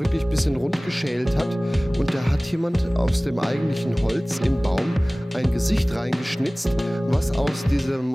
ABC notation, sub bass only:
X:1
M:4/4
L:1/16
Q:"Swing 16ths" 1/4=89
K:Bbm
V:1 name="Sub bass" clef=bass
B,,,3 z4 A,,, z2 A,,,2 z4 | B,,,3 z4 A,,, z2 B,,,2 z4 | B,,,3 z4 A,,, z2 A,,,2 z4 |]